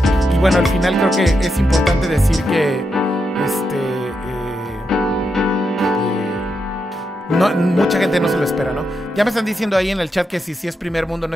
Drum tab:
SH |xx-xxx-xxx-xxx-x|----------------|----------------|----------------|
SD |----r-------r---|----------------|----------------|----------------|
BD |o---o---o---o---|----------------|----------------|----------------|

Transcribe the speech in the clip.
Y bueno, al final creo que es importante decir que este eh, eh, no, mucha gente no se lo espera, ¿no? Ya me están diciendo ahí en el chat que si, si es primer mundo no